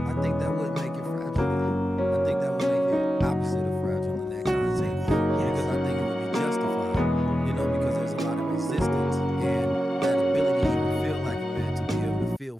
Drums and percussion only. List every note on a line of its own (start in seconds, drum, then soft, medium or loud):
0.13 ride soft
0.75 cross-stick medium
0.75 ride soft
1.36 kick medium
1.36 ride soft
1.66 ride medium
1.97 ride soft
2.59 cross-stick medium
2.59 ride soft
3.21 kick medium
3.51 ride soft
3.82 ride soft
4.44 cross-stick medium
4.44 ride soft
5.08 kick medium
5.08 ride soft
5.40 ride medium
5.71 ride soft
6.33 cross-stick medium
6.33 ride soft
6.94 kick medium
6.94 ride soft
7.25 ride medium
7.56 ride soft
8.17 cross-stick medium
8.17 ride soft
8.78 kick medium
9.09 ride soft
9.40 ride soft
10.02 cross-stick medium
10.63 kick medium
10.94 ride medium
11.25 ride soft
11.88 cross-stick medium
11.88 ride soft